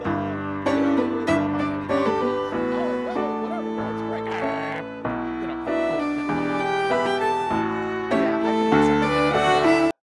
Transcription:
X:1
M:4/4
L:1/16
Q:1/4=97
K:D
V:1 name="Violin"
z4 c2 B2 e2 d2 c A B2 | B4 A8- A2 z2 | z4 e2 d4 g2 b g a2 | z4 c2 A4 d2 f2 e2 |]
V:2 name="Viola"
E2 D2 E4 D4 G4 | F4 F2 E4 A2 c2 B2 | E4 D4 G8 | F4 E4 F2 B2 A4 |]
V:3 name="Cello"
z4 C2 B,2 E2 D2 C A, B,2 | B,4 A,8- A,2 z2 | z4 E2 D4 G2 B G A2 | z4 C2 A,4 D2 F2 E2 |]
V:4 name="Grand piano"
[G,,,G,,]4 [DGd]4 [G,,,G,,]4 [DGd]4 | [A,,,A,,]4 [DFd]4 [A,,,A,,]4 [CAe]4 | [B,,,B,,]4 [B,Fd]4 [E,,,E,,]4 [B,Ge]4 | [A,,,A,,]4 [A,Ge]4 [D,,D,]4 [A,Fd]4 |]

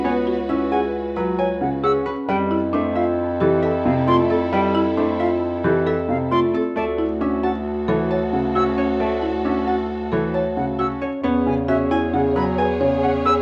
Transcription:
X:1
M:5/4
L:1/8
Q:1/4=134
K:Dlyd
V:1 name="Flute"
g z2 f z3 f e' z | =g z2 =f z3 f =c' z | =g z2 =f z3 f =c' z | a z2 f z3 f e' z |
a z2 f z3 f e' z | [K:E] z g e z f b z2 f e' |]
V:2 name="Harp"
[Bcefg]2 e g2 B g2 f B | B2 =c e2 A e2 d A | B2 =c e2 A e2 d A | d2 e a2 c a2 f c |
d2 e a2 c a2 f c | [K:E] c2 e g2 B g2 f B |]
V:3 name="String section"
[FB]8- [FB] z | [EA]8- [EA]2- | [EA]8- [EA] z | [FA]8- [FA]2- |
[FA]8- [FA] z | [K:E] [Gc]8- [Gc]2 |]
V:4 name="Marimba"
z F E G z B c z G C | z E D =F z =G A z F =C | z E D =F z =G A z F =C | z E D F z A c z F C |
z E D F z A c z F C | [K:E] C z F E G z B c z G |]
V:5 name="Grand piano" clef=bass
B, z C z2 F, z C, C z | =G, z A, z2 E, z =C, A, z | =G, z A, z2 E, z =C, A, z | A, z C z2 E, z C, C z |
A, z C z2 E, z C, C z | [K:E] B, C, C z C, F, z C, C z |]
V:6 name="Bass clarinet" clef=bass
C,,8- C,,2 | =F,,8- F,,2- | =F,,8- F,,2 | D,,8- D,,2- |
D,,8- D,,2 | [K:E] E,,8- E,,2 |]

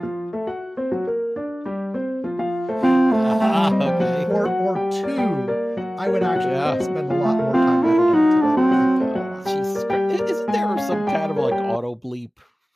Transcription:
X:1
M:4/4
L:1/8
Q:1/4=204
K:Gdor
V:1 name="Upright piano"
[F,F]2 [A,A] [_G_g]2 [Cc] [_G,G] [B,B]- | [B,B] [Dd]2 [G,G]2 [Cc]2 [F,F] | [F,Ff]2 [A,Ac] [F,Ff]2 [A,Ac]2 [G,Gg]- | [G,Gg] [Cc_e] [G,Gg] [_G,_G_g]2 [B,Bc] [G,Gg]2 |
[G,Gg]2 [B,Bd] [G,Gg]2 [B,Bd]2 [_G,_G_g]- | [_G,_G_g] [B,B_d] [G,Gg] [G,Gg]2 [Cc_e] [G,Gg]2 | [F,Ff]2 [A,AB] [F,Ff]2 [A,AB]2 [_G,_G_g]- | [_G,_G_g] [A,Ac] [^F,^F^f] [F,Ff]2 [A,Ac] [F,Ff]2 |
[G,Gg]2 [B,Bd] [G,Gg]2 [B,Bd]2 [_A,_A_a]- | [_A,_A_a] [_D_df] [A,Aa] [G,Gg]2 [B,Bd] [G,Gg]2 |]
V:2 name="Bass clarinet"
z8 | z8 | z3 C2 A,2 A, | G,2 F,4- F, z |
z8 | z8 | z A,2 C2 E F _E- | _E D C4 z2 |
z8 | z8 |]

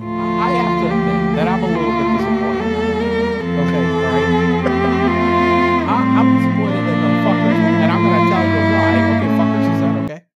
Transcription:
X:1
M:4/4
L:1/8
Q:1/4=72
K:Dm
V:1 name="Cello"
F2 G A F G A B | A3 G F2 C2 | D2 E F E2 ^C2 |]
V:2 name="Cello"
A,2 B,6 | C6 C2 | B,4 B,2 A,2 |]
V:3 name="Cello" clef=bass
F,4 A,2 G,2 | F, E, F, A,3 G, F, | F,4 G, B, A, E, |]
V:4 name="Cello" clef=bass
D,,6 E,,2 | F,,6 A,,2 | B,,2 A,,2 G,,2 A,,2 |]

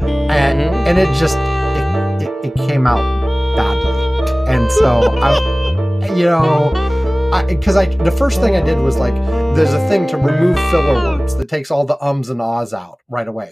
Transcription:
X:1
M:12/8
L:1/16
Q:3/8=63
K:Cmix
V:1 name="Upright piano"
[EABd]2 [EABd]2 [EABd]2 [EABd]2 [EABd]2 [EABd]2 [EABd]2 [EABd]2 [EABd]2 [EABd]2 [EABd]2 [EABd]2 | [EABd]2 [EABd]2 [EABd]2 [EABd]2 [EABd]2 [EABd]2 [EABd]2 [EABd]2 [EABd]2 [EABc]2 [EABd]2 [EABd]2 | [EABd]2 [EABd]2 [EABd]2 [EABd]2 [EABd]2 [EABd]2 [EABc]2 [EABd]2 [EABd]2 [EABd]2 [EABd]2 [EABd]2 |]
V:2 name="Tenor saxophone"
D2 E2 G2 G8 z4 G2 B4- | B2 _e2 c4 c4 z4 G B G B B2 z2 | z4 G,2 B,2 G,2 B,2 C4 _E2 G4 z2 |]
V:3 name="Fingered electric bass" clef=bass
C,,6 C,,6 G,,2 z2 C,2 C,,6 | C,,6 C,,6 G,,2 z2 C,2 C,,6 | C,,6 C,,6 G,,2 z2 C,2 C,,6 |]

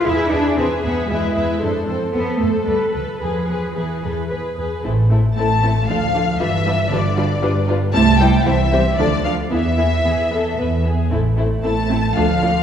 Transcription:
X:1
M:3/4
L:1/8
Q:1/4=114
K:Am
V:1 name="Violin section"
e e e e e e | c c c c B B | B B B B B B | z2 a2 f2 |
e2 d3 z | a g e2 d f | e4- e z | z2 a2 f2 |]
V:2 name="Violin section"
^G2 G2 E2 | D C A4 | ^G2 G A B G | [EA] [EA] [EA] [EA] [FA] [FA] |
[FB] [FB] [FB] [FB] [FB] [FB] | [Ec] [Ec] [Ec] [Ec] [FA] [FA] | [E^G] [EG] G A B G | [EA] [EA] [EA] [EA] [FA] [FA] |]
V:3 name="Viola section"
[^GB] [GB] [GB] [GB] [GB] [GB] | A A A A [AB] [AB] | [^GB] [GB] [GB] [GB] [GB] [GB] | [A,C] [A,C] [A,C] [A,C] [A,D] [A,D] |
[G,D] [G,D] [G,D] [G,D] [G,D] [G,D] | [G,C] [G,C] [G,C] [G,C] [F,D] [F,D] | B, B, B, B, B, B, | [A,C] [A,C] [A,C] [A,C] [A,D] [A,D] |]
V:4 name="Cello section" clef=bass
E D C B, ^G,2 | z2 B, A, G, F, | F,2 E,2 z2 | z2 A,2 F,2 |
E,2 D,3 z | A, G, E,2 D, F, | E,4- E, z | z2 A,2 F,2 |]
V:5 name="Double bass section" clef=bass
E,, E,, E,, E,, E,, E,, | F,, F,, F,, F,, D,, D,, | E,, E,, E,, E,, E,, E,, | A,,,2 A,,,2 D,,2 |
G,,,2 G,,,2 G,,,2 | C,,2 C,,2 D,,2 | E,,2 E,,2 E,,2 | A,,,2 A,,,2 D,,2 |]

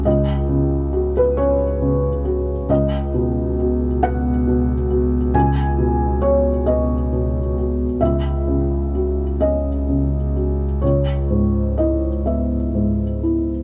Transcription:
X:1
M:6/8
L:1/16
Q:3/8=45
K:C#m
V:1 name="Felt piano"
d4- d B c6 | d6 f6 | g4 c2 d6 | e6 d6 |
c4 d2 e6 |]
V:2 name="Felt piano"
[C,,F]2 C,2 F2 C2 C,2 F2 | C,,2 B,,2 F2 B,2 B,,2 F2 | C,,2 B,,2 F2 B,2 B,,2 F2 | C,,2 C,2 F2 C2 C,2 F2 |
C,,2 G,,2 E2 B,2 G,,2 E2 |]
V:3 name="Double bass" clef=bass
C,,12 | C,,12- | C,,12 | C,,12- |
C,,12 |]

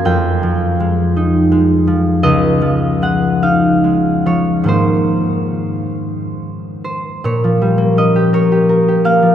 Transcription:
X:1
M:6/8
L:1/16
Q:3/8=53
K:Bbm
V:1 name="Harp"
[=ga]12 | e4 g2 f4 d2 | c8- c2 c2 | d4 e2 d4 f2 |]
V:2 name="Harp" clef=bass
[F,,F,]2 F,2 A,2 E2 A,2 F,2 | D,,2 F,2 A,2 E2 A,2 F,2 | [A,,E,B,E]12 | B,, F, =G, B, D =G B G B G B, F, |]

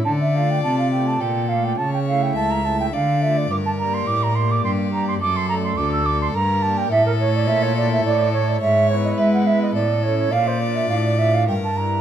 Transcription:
X:1
M:3/4
L:1/16
Q:1/4=105
K:Dm
V:1 name="Flute"
a e f g a f g a g2 f g | a g f g a b a g f2 e d | d' a b c' d' b c' d' c'2 b c' | d' c' b c' d' e' d' c' b2 a g |
e B ^c d e c d e d2 c d | e2 ^c _e =e ^f e _e d2 c c | f c d e f d e f g a b2 |]
V:2 name="Violin"
d8 A4 | ^c4 e4 d4 | B8 G4 | A4 A4 B4 |
A12 | ^c4 =B4 A4 | d8 B4 |]
V:3 name="Pipe organ"
z2 [A,Fd]4 [A,Fd]4 [A,Fd]2 | z2 [A,Ee]4 [A,Ee]2 z2 [A,Fd]2 | z2 [B,Gd]4 [B,Gd]4 [B,Gd]2 | z2 [A,Ad]4 [A,Ad]2 z2 [B,Gd]2 |
z2 [A,E^c]4 [A,Ec]4 [A,Ec]2 | z2 [=B,E=B]4 [B,EB]2 z2 [^CEA]2 | z2 [DF]4 [DF]2 z2 [DE]2 |]
V:4 name="Pipe organ" clef=bass
D,4 C,4 B,,4 | ^C,4 ^C,,4 D,4 | G,,4 A,,4 G,,4 | ^F,,4 D,,4 G,,4 |
A,,4 B,,4 A,,4 | ^G,,4 ^G,4 A,,4 | B,,4 A,,4 G,,4 |]
V:5 name="Cello" clef=bass
D,4 C,4 B,,4 | ^C,4 ^C,,4 D,4 | G,,4 A,,4 G,,4 | ^F,,4 D,,4 G,,4 |
A,,4 B,,4 A,,4 | ^G,,4 ^G,4 A,,4 | B,,4 A,,4 G,,4 |]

